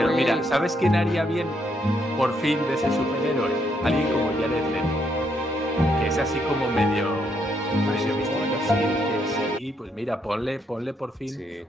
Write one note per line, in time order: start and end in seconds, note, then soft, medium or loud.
0.00 0.81 A#2 soft
0.00 0.43 A#3 soft
0.00 0.80 C4 soft
0.00 0.32 D#4 soft
0.00 0.80 G4 soft
0.00 0.32 C5 soft
0.00 0.45 C5 soft
0.00 0.51 G5 soft
0.00 0.80 G5 soft
0.31 0.84 A#4 soft
0.83 1.71 G#2 soft
0.83 3.80 G#2 soft
0.83 1.81 G#4 soft
0.83 2.80 G#5 medium
1.36 2.33 A#3 soft
1.36 2.33 D#4 soft
1.36 2.33 C5 soft
1.85 2.70 G#2 soft
1.85 3.44 A#3 soft
1.85 2.35 C5 soft
2.34 3.33 A#3 soft
2.34 3.33 D#4 soft
2.34 2.84 A#4 soft
2.34 3.33 C5 soft
2.83 3.70 G#2 soft
2.83 3.80 C4 soft
2.83 3.84 G#4 soft
2.83 3.80 G#4 soft
2.83 3.80 F5 soft
3.36 3.84 A#3 soft
3.36 3.84 D#4 soft
3.36 3.84 C5 soft
3.83 4.69 D#2 medium
3.83 6.72 D#2 soft
3.83 4.34 A#3 soft
3.83 4.34 D#4 soft
3.83 4.33 G4 soft
3.83 4.32 C5 soft
3.83 5.75 D#5 soft
4.33 5.30 A#3 soft
4.33 5.30 D#4 soft
4.33 5.30 G4 soft
4.33 4.82 A#4 soft
4.82 5.67 D#2 soft
4.82 6.37 A#3 soft
4.82 5.79 C5 soft
5.31 6.26 A#3 soft
5.31 6.26 D#4 soft
5.31 6.26 G4 soft
5.79 6.62 D#2 soft
5.79 6.72 D#4 soft
5.79 6.72 G4 soft
5.79 7.72 A#4 medium
5.79 6.71 G5 medium
6.27 6.75 A#3 soft
6.27 6.75 D#4 soft
6.27 6.74 G4 soft
6.76 9.59 G#2 soft
6.76 7.60 G#2 medium
6.76 8.66 G#5 medium
7.22 8.19 C4 soft
7.22 8.19 D#4 soft
7.22 8.19 A#4 soft
7.72 8.55 G#2 soft
7.72 9.26 C4 soft
7.72 8.20 G#4 soft
8.20 9.16 C4 soft
8.20 9.15 D#4 soft
8.20 9.14 A#4 soft
8.20 8.69 C5 medium
8.68 9.50 G#2 medium
8.68 9.59 D#4 soft
8.68 9.16 A#4 medium
8.68 9.59 A#4 soft
8.68 9.59 F5 medium
9.14 9.59 C4 soft
9.14 9.59 D#4 soft
9.14 9.59 G#4 soft
9.14 9.59 A#4 soft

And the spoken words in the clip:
Mira, ¿sabes quién haría bien por fin de ese superhéroe? Alguien como Jared Leto. Que es así como medio, medio vistiendo así. así de que sí, pues mira, ponle, ponle por fin Sí.